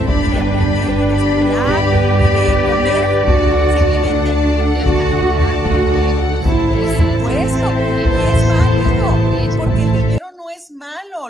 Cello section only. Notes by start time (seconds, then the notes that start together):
0.08 D4
1.68 G4
3.28 F#4
4.07 D4
4.86 F#4
5.66 F#4
6.46 E4
7.25 C4
8.05 B3
9.68 A3